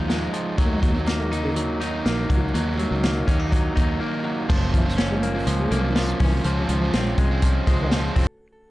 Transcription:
Already playing: fingered electric bass D#2, clean electric guitar F3 D#4
0.08 overdriven electric guitar F3 G#3 D#4 F4, clean electric guitar G#3, snare, closed hi-hat
0.33 clean electric guitar F3, closed hi-hat
0.58 fingered electric bass D#2, overdriven electric guitar D#3 A#3 D#4 F#4, clean electric guitar F#3, kick, closed hi-hat
0.82 fingered electric bass D#2, clean electric guitar F#3, kick, closed hi-hat
0.94 overdriven electric guitar A#3 D#4 F#4
1.07 clean electric guitar A#3, snare, closed hi-hat
1.31 overdriven electric guitar D#3 A#3 D#4 F#4, clean electric guitar D#4, closed hi-hat
1.56 clean electric guitar F#3, closed hi-hat
1.80 overdriven electric guitar D#3 A#3 D#4 F#4, clean electric guitar D#4, closed hi-hat
2.05 fingered electric bass A#1, overdriven electric guitar D#3 A#3 D#4 F#4, clean electric guitar A#3, snare, closed hi-hat
2.30 fingered electric bass C#2, clean electric guitar F#3, kick, closed hi-hat
2.54 fingered electric bass D#2, overdriven electric guitar D#3 A#3 D#4 F#4, clean electric guitar F#3, closed hi-hat
2.78 clean electric guitar F#3, closed hi-hat
2.90 fingered electric bass C#2, overdriven electric guitar A#3 D#4 F#4
3.03 clean electric guitar A#3, snare, closed hi-hat
3.27 fingered electric bass D#2, overdriven electric guitar D#3 A#3 D#4 F#4, clean electric guitar C#4, kick, closed hi-hat
3.40 clean electric guitar D#4
3.52 clean electric guitar F#3, kick, closed hi-hat
3.76 fingered electric bass D#2, overdriven electric guitar D#3 A#3 D#4 F#4, clean electric guitar D#4, kick, closed hi-hat
4.00 overdriven electric guitar D#3 A#3 D#4 F#4, clean electric guitar A#3
4.24 clean electric guitar F#3
4.49 fingered electric bass F#1, clean electric guitar F3, overdriven electric guitar F#3 A#3 C#4 F4, kick, crash
4.73 clean electric guitar F3, kick, closed hi-hat
4.85 overdriven electric guitar A#3 C#4 F4
4.98 clean electric guitar C#4, snare, closed hi-hat
5.23 clean electric guitar A#3, closed hi-hat
5.35 overdriven electric guitar A#3 C#4 F4
5.47 fingered electric bass C#2, clean electric guitar F3, closed hi-hat
5.71 fingered electric bass C2, overdriven electric guitar F#3 A#3 C#4 F4, clean electric guitar A#3, closed hi-hat
5.96 clean electric guitar F3, overdriven electric guitar F#3 A#3 C#4 F4, snare, closed hi-hat
6.20 fingered electric bass C2, overdriven electric guitar F#3 A#3 C#4 F4, clean electric guitar C#4, kick, open hi-hat
6.44 fingered electric bass C#2, overdriven electric guitar C#3 F3 G#3 C#4 F4 C5, clean electric guitar F3, closed hi-hat
6.69 fingered electric bass C#2, clean electric guitar F3, closed hi-hat
6.82 overdriven electric guitar G#3 C#4 F4 C5
6.93 fingered electric bass A#1, clean electric guitar C4, snare, closed hi-hat
7.18 fingered electric bass C2, clean electric guitar G#3, kick, closed hi-hat
7.31 overdriven electric guitar G#3 C#4 F4 C5
7.42 clean electric guitar F3, kick, closed hi-hat
7.67 fingered electric bass C#2, overdriven electric guitar G#3 C#4 F4 C5, clean electric guitar G#3, kick, closed hi-hat
7.91 clean electric guitar F3, overdriven electric guitar G#3 C#4 F4 C5, snare, closed hi-hat
8.15 fingered electric bass F1, overdriven electric guitar G#3 C#4 F4 C5, clean electric guitar C4, kick, open hi-hat

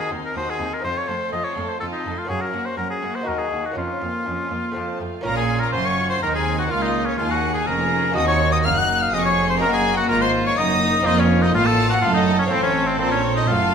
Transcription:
Already playing: lute C4 D#4, viola section D#4, violin section F#4 D#6
0.00 oboe G#4
0.10 cello section D#2, viola section C4, violin section D#4 C6
0.26 oboe A#4
0.35 lute D#2, cello section D#2, viola section D#4, violin section F#4 D#6, oboe C5
0.50 oboe G#4
0.59 cello section D#2, lute D#2, viola section C4, violin section D#4 C6
0.74 oboe A#4
0.79 lute A3 C4, viola section C4, violin section F4
0.84 cello section F2, lute F2, oboe C5, violin section A5
0.98 oboe C#5
1.08 cello section F2, lute F2, viola section A3, violin section A4 C6, oboe C5
1.32 cello section F2, lute F2, viola section C4, violin section F4 A5, oboe D#5
1.44 oboe C#5
1.56 cello section F2, lute F2, viola section A3, violin section A4 C6
1.69 oboe C5
1.80 cello section F2, lute F2, viola section C4, violin section F4 A5, oboe A4
1.92 oboe D#4
2.05 cello section F2, lute F2, viola section A3, violin section A4 C6
2.19 oboe F4
2.25 lute A#3 C#4 F#4, violin section C#4
2.29 cello section F#2, lute F#2, viola section F#3, oboe G#4, violin section A#5
2.41 oboe A#4
2.52 cello section F#2, lute F#2, viola section A#3, violin section F#4 F#5
2.66 oboe C5
2.77 lute F#2, cello section F#2, viola section F#3, violin section C#4 A#5, oboe A#4
2.90 oboe G#4
3.01 cello section F#2, lute F#2, viola section A#3, violin section F#4 F#5
3.16 oboe C5
3.21 lute A#3 D#4 F#4
3.26 lute D#2, cello section D#2, viola section F#3, violin section D#4 D#5, oboe A#4
3.38 oboe G#4
3.51 lute D#2, cello section D#2, viola section A#3, violin section F#4 F#5
3.66 oboe F#4
3.72 lute A#3 C#4 F4, violin section C#4
3.76 cello section F2, lute F2, viola section F3, oboe F4, violin section C#5
4.00 lute F2, cello section F2, viola section A#3, violin section F4 F5
4.26 lute F2, cello section F2, viola section F3, violin section C#4 C#5
4.50 lute F2, cello section F2, viola section A#3, violin section F4 F5
4.71 lute A3 C4 F4
4.76 cello section F2, lute F2, viola section F3, violin section C4 A5
5.01 lute F2, cello section F2, viola section A3, violin section F4 F5
5.21 double bass section A#1, cello section A#2, lute A#3 C#4 F4, violin section A#5
5.25 lute A#2, viola section C#4, violin section F4, oboe A#4
5.36 oboe G#4, violin section G#5
5.60 oboe A#4, violin section A#5
5.72 double bass section F#1, cello section F#2, lute F#2, oboe C5, violin section C6
5.86 oboe C#5, violin section C#6
6.10 oboe C5, violin section C6
6.22 cello section D#2, lute D#2, double bass section D#2, viola section C4, violin section D#4 A#5, oboe A#4
6.34 oboe G#4, violin section G#5
6.59 oboe F#4, violin section F#5
6.67 lute A#3 F4, viola section A#3, oboe F4
6.71 cello section C#2, double bass section C#2, violin section F4 F5
6.82 oboe D#4, violin section D#5
7.05 oboe C#4, violin section C#5
7.18 lute D#2, double bass section D#2, cello section D#2, viola section A#3, oboe F4, violin section G#4 F5
7.30 oboe F#4, violin section F#5
7.54 oboe G#4, violin section G#5
7.67 double bass section F1, lute F2, cello section F2, viola section C#4, oboe A#4, violin section A#5
7.92 viola section C#4
8.11 lute A#3 D#4 F#4
8.15 lute D#2, cello section D#2, double bass section D#2, viola section C4, violin section F#4 D#6, oboe D#5
8.28 oboe C#5, violin section C#6
8.52 oboe D#5, violin section D#6
8.63 double bass section F#1, lute F#2, cello section F#2, viola section A#3, violin section D#4 F6, oboe F5
8.76 oboe F#5, violin section F#6
9.01 oboe F5, violin section F6
9.12 double bass section F1, lute F2, cello section F2, viola section C4, violin section G#4 D#6, oboe D#5
9.24 oboe C#5, violin section C#6
9.49 oboe C5, violin section C6
9.58 lute A#3 D#4 A#4, violin section F#4 A#5
9.62 double bass section F#1, lute F#2, cello section F#2, viola section A#3, oboe A#4
9.72 oboe G#4, violin section G#5
9.97 oboe F#4, violin section F#5
10.09 double bass section G#1, cello section G#2, lute G#2, violin section F4 A#5, oboe A#4
10.21 oboe C5, violin section C6
10.46 oboe C#5, violin section C#6
10.58 double bass section F#1, cello section F#2, lute F#2, viola section A#3, violin section D#4 D#6, oboe D#5
10.81 violin section D#4
11.03 lute C4 F4, oboe D#4, violin section F4 D#5
11.07 double bass section F1, lute F2, cello section F2
11.19 oboe C#4, violin section C#5
11.42 oboe D#4, violin section D#5
11.54 double bass section A1, lute A2, cello section A2, violin section F4 F5, oboe F4
11.65 oboe A4, violin section A5
11.89 oboe F#4, violin section F#5
12.01 double bass section F#1, lute F#2, cello section F#2, viola section A3, oboe F4, violin section A4 F5
12.14 oboe D#4, violin section D#5
12.39 oboe C#4, violin section C#5
12.46 lute C4 F4
12.50 double bass section A1, lute A2, cello section A2, oboe C4, viola section C4, violin section A4 C5
12.63 oboe C#4, violin section C#5
12.87 oboe C4, violin section C5
12.98 double bass section A#1, lute A#2, cello section A#2, oboe C4, viola section C4, violin section C5
13.12 oboe C#4, violin section C#5
13.36 oboe D#4, violin section D#5
13.48 double bass section F#1, lute F#2, cello section F#2, viola section A3, oboe F4, violin section A4 F5

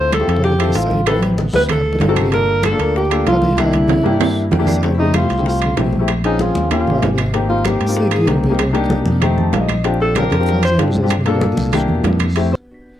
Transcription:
Already playing: fingered electric bass D2, alto saxophone C5
0.12 alto saxophone A4, high bongo, high conga, high timbale, claves
0.19 grand piano C4 E4 F4 G4
0.26 fingered electric bass F2, grand piano C4 E4 F4 A4, high conga, high timbale
0.44 alto saxophone G4, high bongo, high conga
0.58 grand piano C4 E4 F4 A4, high bongo, high conga, high timbale, claves
0.75 fingered electric bass A1, alto saxophone F4, high bongo, low bongo, high conga, high timbale
0.91 high bongo, high conga
1.06 grand piano C4 E4 G4 B4, alto saxophone A4, high bongo, high conga, high timbale, claves
1.23 high bongo, high conga, high timbale
1.38 high bongo, high conga
1.53 fingered electric bass D2, grand piano C4 E4 G4 B4, alto saxophone B4, high conga
1.69 alto saxophone A4, high bongo, high conga, low conga, high timbale, claves
1.85 high bongo, high conga
2.00 fingered electric bass G1, high bongo, low bongo, high conga, high timbale, low timbale
2.08 grand piano C4 D#4 F#4 A4
2.16 high bongo, high conga, high timbale, claves
2.31 grand piano A#3 D4 F4 A4, alto saxophone A#4, high bongo, high conga, high timbale
2.48 high bongo, high conga
2.63 alto saxophone A4, high bongo, high conga, high timbale, claves
2.71 grand piano A#3 D4 F4 A4
2.79 fingered electric bass D2, grand piano A#3 D4 F4 A#4, high conga, high timbale
2.95 alto saxophone G4, high bongo, high conga
3.10 grand piano A#3 D4 F4 A4, high conga, high timbale, claves
3.27 fingered electric bass C2, alto saxophone F4, high bongo, low bongo, high conga, high timbale, low timbale
3.42 high bongo, high conga
3.56 grand piano A#3 D4 E4 G4, alto saxophone E4, high bongo, high conga, high timbale, claves
3.73 high bongo, high conga, high timbale
3.88 high bongo, low conga, high timbale
4.03 fingered electric bass G2, grand piano A#3 D4 E4 G4, low timbale
4.20 high bongo, low conga, high timbale, claves
4.37 high bongo
4.51 fingered electric bass F2, grand piano G5, high bongo, low bongo, low conga, low timbale
4.59 grand piano A#3 D4 E4 G4
4.67 grand piano D5, high bongo, low conga, low timbale, claves
4.82 grand piano A3 C4 E4 G4, high bongo, high conga, high timbale
4.98 grand piano A3 C4 E4 G4, alto saxophone D#4, high bongo, high conga
5.14 grand piano A3 C4 E4 G4, alto saxophone F4, high bongo, high conga, high timbale, claves
5.30 fingered electric bass C2, high conga, high timbale
5.38 grand piano A3 C4 E4 G4
5.46 alto saxophone F4, high bongo, high conga
5.61 high bongo, high conga, high timbale, claves
5.76 fingered electric bass A#1, grand piano A3 C4 E4 G4, high bongo, low bongo, high conga, high timbale, low timbale
5.93 high bongo, high conga
5.99 grand piano A3 C4 E4 G4
6.08 high bongo, high timbale, claves
6.24 grand piano C4 C#4 F4 G#4, alto saxophone D#4, high bongo, high conga, high timbale
6.39 alto saxophone F4, high bongo, high conga
6.55 fingered electric bass D#2, high conga
6.70 grand piano A#3 C#4 F4 G4, alto saxophone F4, high bongo, high conga, low conga, high timbale, claves
6.86 fingered electric bass A1, high bongo, high conga, low conga
7.02 fingered electric bass G#1, high bongo, low bongo, high conga, high timbale, low timbale
7.18 high bongo, high timbale, claves
7.33 grand piano A#3 C4 D#4 G4, high bongo, high timbale
7.48 grand piano A#3 C4 D#4 G4, alto saxophone F4, high bongo, high conga
7.65 grand piano A#3 C4 D#4 G4, alto saxophone G4, high bongo, high conga, high timbale, claves
7.80 fingered electric bass G#2, high conga, high timbale
7.87 grand piano A#3 C4 D#4 F4
7.96 high bongo, high conga
8.11 alto saxophone G#4, high bongo, high conga, high timbale, claves
8.26 fingered electric bass C2, grand piano A#3 C4 D#4 G4, high bongo, low bongo, high conga, high timbale
8.43 high bongo, high conga
8.50 grand piano A#3 C4 D#4 G4
8.59 high bongo, high timbale, claves
8.73 grand piano A#3 D4 D#4 G4, high bongo, high conga, high timbale
8.90 high bongo, high conga
9.05 fingered electric bass F2, high conga
9.21 grand piano A3 C4 D#4 G4, high bongo, high conga, low conga, high timbale, claves
9.37 grand piano A5, high bongo, high conga, low conga
9.53 fingered electric bass A#1, grand piano F5, high bongo, low bongo, high conga, high timbale, low timbale
9.61 grand piano D#5
9.69 high bongo, high conga, high timbale, claves
9.84 grand piano C4 D4 F4 G4, high bongo, high conga, high timbale
10.00 grand piano C4 D4 F4 G4, alto saxophone A4, high bongo, high conga
10.15 grand piano C4 D4 F4 G4, alto saxophone A#4, high bongo, high conga, high timbale, claves
10.32 fingered electric bass F2, high conga, high timbale
10.38 grand piano C4 D4 F4 G4
10.48 high bongo, high conga
10.63 alto saxophone C5, high bongo, high timbale, claves
10.78 fingered electric bass G2, grand piano C4 D4 F4 G4, high bongo, low bongo, high timbale, low timbale
10.95 high bongo, high conga
11.03 grand piano C4 D4 F4 G4
11.10 high bongo, high conga, high timbale, claves
11.25 grand piano A#3 D4 F4 A4, high bongo, high conga, high timbale
11.41 high bongo, high conga
11.57 fingered electric bass C2, high conga
11.73 grand piano A#3 D4 E4 G4, high bongo, high conga, low conga, high timbale, claves
11.88 fingered electric bass E2, high bongo, high conga, low conga
12.04 fingered electric bass F2, high bongo, low bongo, high conga, high timbale, low timbale
12.19 high bongo, high conga, high timbale, claves
12.35 grand piano A3 C4 E4 G4, high bongo, high conga, high timbale
12.51 grand piano A3 C4 E4, high conga

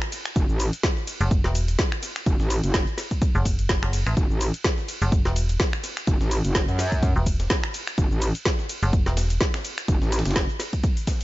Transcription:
0.02 finger snap, shaker
0.12 closed hi-hat, open hi-hat, ride, shaker
0.26 finger snap, closed hi-hat, shaker
0.36 wobble bass F#1, kick, closed hi-hat, shaker
0.49 wobble bass A1, shaker
0.60 closed hi-hat, open hi-hat, ride, shaker
0.73 closed hi-hat, shaker
0.83 kick, snare, closed hi-hat, shaker
0.97 snare, shaker
1.07 closed hi-hat, open hi-hat, ride, shaker
1.21 fm bass F#1, closed hi-hat, shaker
1.31 kick, closed hi-hat, shaker
1.44 fm bass E1, snare, closed hi-hat, shaker
1.55 closed hi-hat, open hi-hat, ride, shaker
1.68 closed hi-hat, shaker
1.79 kick, snare, closed hi-hat, shaker
1.92 finger snap, closed hi-hat, shaker
2.03 snare, closed hi-hat, open hi-hat, ride, shaker
2.16 finger snap, closed hi-hat, shaker
2.26 wobble bass F#1, kick, closed hi-hat, shaker
2.40 wobble bass A1, snare, shaker
2.50 closed hi-hat, open hi-hat, ride, shaker
2.63 wobble bass F#1, closed hi-hat, shaker
2.74 kick, snare, closed hi-hat, shaker
2.87 closed hi-hat, shaker
2.98 snare, closed hi-hat, open hi-hat, ride, shaker
3.11 kick, closed hi-hat, shaker
3.22 kick, closed hi-hat, shaker
3.35 fm bass F#1, shaker
3.45 kick, closed hi-hat, open hi-hat, ride, shaker
3.59 closed hi-hat, shaker
3.69 kick, snare, closed hi-hat, shaker
3.83 fm bass F#1, finger snap, shaker
3.93 closed hi-hat, open hi-hat, ride, shaker
4.06 fm bass A1, finger snap, closed hi-hat, shaker
4.17 wobble bass F#1, kick, closed hi-hat, shaker
4.30 wobble bass A1, shaker
4.41 closed hi-hat, open hi-hat, ride, shaker
4.54 closed hi-hat, shaker
4.64 kick, snare, closed hi-hat, shaker
4.78 snare, shaker
4.88 closed hi-hat, open hi-hat, ride, shaker
5.02 fm bass F#1, closed hi-hat, shaker
5.12 kick, closed hi-hat, shaker
5.25 fm bass E1, snare, closed hi-hat, shaker
5.36 closed hi-hat, open hi-hat, ride, shaker
5.49 closed hi-hat, shaker
5.60 kick, snare, closed hi-hat, shaker
5.73 finger snap, closed hi-hat, shaker
5.84 snare, closed hi-hat, open hi-hat, ride, shaker
5.97 finger snap, closed hi-hat, shaker
6.07 wobble bass F#1, kick, closed hi-hat, shaker
6.21 wobble bass A1, snare, shaker
6.31 closed hi-hat, open hi-hat, ride, shaker
6.44 wobble bass F#1, closed hi-hat, shaker
6.55 kick, snare, closed hi-hat, shaker
6.68 wobble bass F#2, closed hi-hat, shaker
6.79 snare, closed hi-hat, open hi-hat, ride, shaker
6.92 kick, closed hi-hat, shaker
7.03 kick, closed hi-hat, shaker
7.16 fm bass E1, shaker
7.26 kick, closed hi-hat, open hi-hat, ride, shaker
7.40 snare, closed hi-hat, shaker
7.50 kick, snare, closed hi-hat, shaker
7.64 finger snap, shaker
7.74 closed hi-hat, open hi-hat, ride, shaker
7.87 finger snap, closed hi-hat, shaker
7.98 wobble bass F#1, kick, closed hi-hat, shaker
8.11 wobble bass A1, shaker
8.22 closed hi-hat, open hi-hat, ride, shaker
8.35 closed hi-hat, shaker
8.45 kick, snare, closed hi-hat, shaker
8.59 snare, shaker
8.69 closed hi-hat, open hi-hat, ride, shaker
8.83 fm bass F#1, closed hi-hat, shaker
8.93 kick, closed hi-hat, shaker
9.06 fm bass E1, snare, closed hi-hat, shaker
9.17 snare, closed hi-hat, open hi-hat, ride, shaker
9.30 closed hi-hat, shaker
9.41 kick, snare, closed hi-hat, shaker
9.54 finger snap, snare, closed hi-hat, shaker
9.65 closed hi-hat, open hi-hat, ride, shaker
9.78 finger snap, closed hi-hat, shaker
9.88 wobble bass F#1, kick, closed hi-hat, shaker
10.02 wobble bass A1, snare, shaker
10.12 snare, closed hi-hat, open hi-hat, ride, shaker
10.19 snare, closed hi-hat
10.26 wobble bass F#1, snare, closed hi-hat, shaker
10.31 snare, closed hi-hat
10.36 kick, snare, closed hi-hat, shaker
10.49 closed hi-hat, shaker
10.60 snare, closed hi-hat, open hi-hat, ride, shaker
10.73 kick, closed hi-hat, shaker
10.84 kick, closed hi-hat, shaker
10.97 open hi-hat, shaker
11.07 kick, snare, closed hi-hat, open hi-hat, ride, shaker

